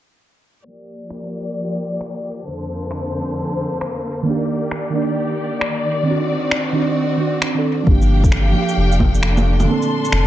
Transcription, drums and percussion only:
1.10 finger snap
2.01 finger snap
2.91 finger snap
3.81 finger snap
4.71 finger snap
5.61 finger snap
6.51 finger snap
7.42 finger snap
7.87 kick
8.02 shaker
8.24 kick, shaker
8.32 finger snap
8.69 shaker
8.92 shaker
9.00 kick, low bongo
9.15 shaker
9.23 finger snap
9.37 low bongo, shaker
9.60 low bongo, shaker
9.82 shaker
10.05 shaker
10.12 finger snap

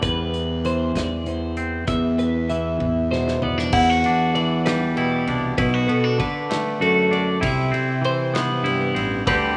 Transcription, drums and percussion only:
0.02 kick, closed hi-hat
0.34 closed hi-hat
0.65 closed hi-hat
0.95 kick, snare, closed hi-hat
1.26 closed hi-hat
1.57 closed hi-hat
1.87 kick, closed hi-hat
2.19 closed hi-hat
2.49 closed hi-hat
2.80 kick, high tom
3.13 snare
3.28 snare
3.42 floor tom
3.59 snare
3.72 kick, crash
4.04 ride
4.35 ride
4.66 snare, ride
4.97 ride
5.27 ride
5.58 kick, ride
5.89 ride
6.20 kick, ride
6.51 snare, ride
6.82 ride
7.13 ride
7.43 kick, ride
7.74 ride
8.04 ride
8.35 snare, ride
8.66 ride
8.96 ride
9.27 kick, ride

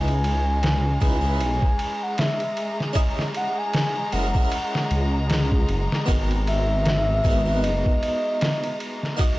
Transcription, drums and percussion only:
0.08 ride
0.24 ride
0.63 snare, ride
1.01 kick, ride
1.40 ride
1.62 kick
1.79 ride
2.18 snare, ride
2.40 ride
2.57 ride
2.80 snare
2.95 kick, ride
3.19 snare
3.35 ride
3.73 snare, ride
4.12 ride
4.35 kick
4.52 ride
4.75 snare
4.91 ride
5.30 snare, ride
5.52 kick
5.69 ride
5.92 snare
6.08 kick, ride
6.31 ride
6.47 ride
6.86 snare, ride
7.25 kick, ride
7.64 ride
7.86 kick
8.03 ride
8.41 snare, ride
8.64 ride
8.80 ride
9.03 snare
9.19 kick, ride

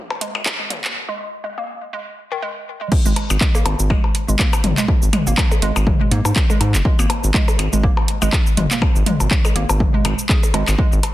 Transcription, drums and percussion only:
0.10 percussion blips
0.21 closed hi-hat
0.35 percussion blips
0.46 kick, clap, closed hi-hat, percussion blips
0.70 closed hi-hat, mid tom
0.84 clap
2.92 kick, crash
3.06 cabasa
3.16 closed hi-hat, percussion blips
3.30 cabasa, percussion blips
3.41 kick, clap
3.55 percussion blips, cabasa
3.66 closed hi-hat, percussion blips
3.79 cabasa
3.90 kick, percussion blips
4.04 percussion blips
4.15 closed hi-hat
4.29 cabasa
4.39 kick, clap
4.53 percussion blips, cabasa
4.64 closed hi-hat, mid tom
4.78 clap, cabasa
4.88 kick, percussion blips
5.02 cabasa
5.13 closed hi-hat, mid tom, percussion blips
5.27 cabasa
5.38 kick, clap, percussion blips
5.51 percussion blips, cabasa
5.62 closed hi-hat
5.76 percussion blips, cabasa
5.87 kick, mid tom
6.11 closed hi-hat
6.25 percussion blips, cabasa
6.36 kick, clap, percussion blips
6.50 percussion blips, cabasa
6.61 closed hi-hat, percussion blips
6.75 clap, cabasa
6.85 kick
6.99 cabasa, percussion blips
7.10 closed hi-hat, percussion blips
7.24 cabasa
7.34 kick, clap
7.48 percussion blips, cabasa
7.59 closed hi-hat, percussion blips
7.73 cabasa
7.83 kick
7.97 percussion blips
8.08 closed hi-hat
8.22 cabasa, percussion blips
8.33 kick, clap, percussion blips
8.47 cabasa
8.57 closed hi-hat, mid tom
8.71 clap, cabasa
8.82 kick, percussion blips
8.96 cabasa
9.06 closed hi-hat, mid tom
9.20 percussion blips, cabasa
9.31 kick, clap
9.45 percussion blips, cabasa
9.56 closed hi-hat
9.69 percussion blips, cabasa
9.80 kick, mid tom
10.05 closed hi-hat, percussion blips
10.19 cabasa
10.29 kick, clap
10.43 percussion blips, cabasa
10.54 closed hi-hat, percussion blips
10.68 clap, cabasa, percussion blips
10.79 kick
10.93 cabasa
11.03 closed hi-hat, percussion blips

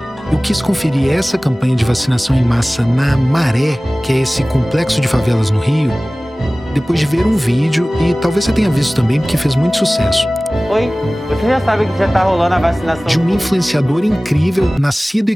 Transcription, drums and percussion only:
0.26 taiko
1.03 taiko
1.80 taiko
2.31 taiko
3.08 taiko
3.85 taiko
4.36 taiko
5.13 taiko
5.90 taiko
6.41 taiko
7.17 taiko
7.95 taiko
8.46 taiko
9.23 taiko
10.00 taiko
10.51 taiko
11.03 taiko mid
11.28 taiko
11.80 taiko mid
12.05 taiko
12.57 taiko
13.08 taiko mid
13.34 taiko
13.85 taiko mid
14.11 taiko high
14.36 taiko low
14.62 taiko

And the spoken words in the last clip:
Eu quis conferir essa campanha de vacinação em massa na Maré, que é esse complexo de favelas no Rio, depois de ver um vídeo e talvez você tenha visto também porque fez muito sucesso. Oi, você já sabe que já tá rolando a vacinação de um influenciador incrível, nascido e